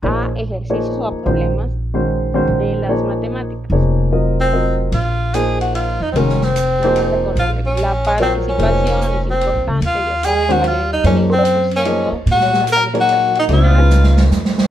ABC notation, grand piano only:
X:1
M:3/4
L:1/8
Q:"Swing" 1/4=147
K:Bbm
V:1 name="Grand piano"
[F,B,EAd] z2 [F,B,EAd]3 | [E,A,DGc] z2 [E,A,DGc]2 [E,A,DGc]- | [E,A,DGc]2 [F,B,EAd]3 z | [F,B,EAd]2 [G,CFBe]2 [G,CFBe]2 |
z2 [F,B,EAc]3 z | [E,A,DGB] z2 [F,B,EAc]3 | z4 [G,FBcd]2 | [F,B,EAc]4- [F,B,EAc] z |
z3 [E,A,DGc] z2 | [F,B,EAd] z3 [F,B,EAe] z | z3 [G,B,EAd]3 | [=A,=D=EGc] [_A,_D_EF_c]4 z |]